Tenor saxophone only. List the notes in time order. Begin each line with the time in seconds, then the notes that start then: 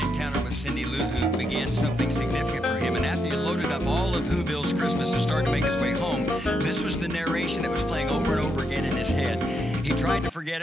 2.15 A#3
2.32 A#3
2.63 C4
2.81 A#3
2.98 A3
3.31 G#3
3.63 B3
3.79 G#3
4.81 A#3
4.98 A#3
5.31 C4
5.46 A#3
5.64 C#4
5.97 C4
6.30 A#3
6.46 G#3
7.39 A3
7.44 A#3
7.63 A#3
7.94 C4
8.11 A#3
8.28 G#3
8.52 D#3
8.61 F3
8.93 A3
9.10 F3
10.08 A#3
10.25 A#3